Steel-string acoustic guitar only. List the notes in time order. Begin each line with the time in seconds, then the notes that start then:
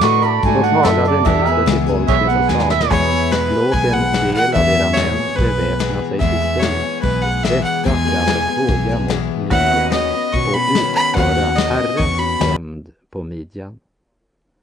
0.01 D3 A3 D4 F#4
0.22 A3 D4 F#4
0.44 D3 A3 D4 F#4
0.63 A3 D4 F#4
0.83 D3 A3 D4 F#4
1.25 E2 B2 E3 G#3 B3 G#4
1.46 E3 G#3 B3 G#4
1.66 E2 B2 E3 G#3 B3 G#4
1.86 G#3 B3 G#4
1.91 E3
2.08 E3 G#3 B3 G#4
2.29 E3 G#3 B3 G#4
2.50 B2 G#3 B3 G#4
2.91 E2 B2 E3 G#3 B3 G#4
3.10 E3 G#3 B3 G#4
3.31 E2 B2 E3 G#3 B3 G#4
3.52 E3 G#3 B3 G#4
3.72 E3 G#3 B3 G#4
3.93 E3 G#3 B3 G#4
4.13 E2 B2 E3 G#3 B3 G#4
4.54 E2 B2 E3 G#3 B3 G#4
4.75 E3 G#3 B3 G#4
4.95 E2 B2 E3 G#3 B3 G#4
5.15 E3 G#3 B3 G#4
5.36 E3 G#3 B3 G#4
5.58 E3 G#3 B3 G#4
5.79 E2 B2 E3 G#3 B3 G#4
6.20 E2 B2 E3 G#3 B3 G#4
6.40 E3 G#3 B3 G#4
6.62 E2 B2 E3 G#3 B3 G#4
6.82 E3 G#3 B3 G#4
7.02 E3 G#3 B3 G#4
7.24 E3 G#3 B3 G#4
7.45 E2 B2 E3 G#3 B3 G#4
7.85 E2 B2 E3 G#3 B3 G#4
8.05 E3 G#3 B3 G#4
8.26 E2 B2 E3 G#3 B3 G#4
8.47 E3 G#3 B3 G#4
8.67 E3 G#3 B3 G#4
8.89 E3 G#3 B3 G#4
9.08 E2 B2 E3 G#3 B3 G#4
9.51 D#3 B3 C#4 F#4
9.71 B3 C#4 F#4
9.92 D#3 B3 C#4 F#4
10.12 C#4 F#4
10.16 B3
10.33 D#3 B3 C#4 F#4
10.54 B3 C#4 F#4
10.75 D#3 B3 C#4 F#4
11.15 D#3 B3 C#4 F#4
11.35 B3 C#4 F#4
11.56 D#3 B3 C#4 F#4
11.76 B3 C#4 F#4
11.97 D#3 B3 C#4 F#4
12.18 C#4 F#4
12.22 B3
12.39 D#3 B3 C#4 F#4